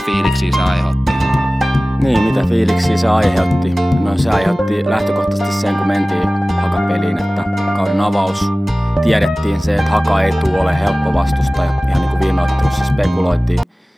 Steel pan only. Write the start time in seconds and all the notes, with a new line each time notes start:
Already playing: G5
0.25 A#5
0.53 C6
1.07 A5
1.15 A5
1.21 A5
1.29 A5
1.37 A5
1.44 A5
1.61 G5
2.15 A5
4.59 C5
4.86 D5
4.94 D5
5.01 D5
5.09 D5
5.17 D5
5.24 D5
5.41 F5
5.68 G5
5.75 G5
5.81 G5
5.89 G5
5.96 G5
6.04 G5
6.11 G5
6.20 G5
6.27 G5
6.35 G5
6.42 G5
6.49 G5
6.58 G5
6.77 F5
6.83 F5
6.91 F5
6.99 F5
7.05 F5
7.13 F5
7.21 F5
7.29 F5
7.38 F5
7.45 F5
7.53 F5
7.60 F5
7.68 F5
7.86 D5
8.97 D5
9.24 D#5
9.79 G5
9.86 G5
9.92 G5
10.00 G5
10.07 G5
10.16 G5
10.24 G5
10.31 G5
10.38 G5
10.47 G5
10.54 G5
10.62 G5
10.68 G5
10.87 G5
10.95 G5
11.02 G5
11.10 G5
11.17 G5
11.24 G5
11.33 G5
11.39 G5
11.47 G5
11.54 G5
11.62 G5
11.70 G5
11.78 G5
11.85 G5
11.91 G5
12.00 G5
12.07 G5
12.16 G5
12.21 G5
12.30 G5
12.38 G5
12.45 G5
12.52 G5
12.59 G5
12.66 G5
12.73 G5
12.81 G5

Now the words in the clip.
fiiliksiä se aiheutti? Niin, mitä fiiliksiä se aiheutti? No se aiheutti lähtökohtaisesti sen, kun mentiin hakapeliin, että kauden avaus tiedettiin se, että haka ei tule ole helppo vastustaja. Ihan niin kuin viime ottelussa spekuloitiin.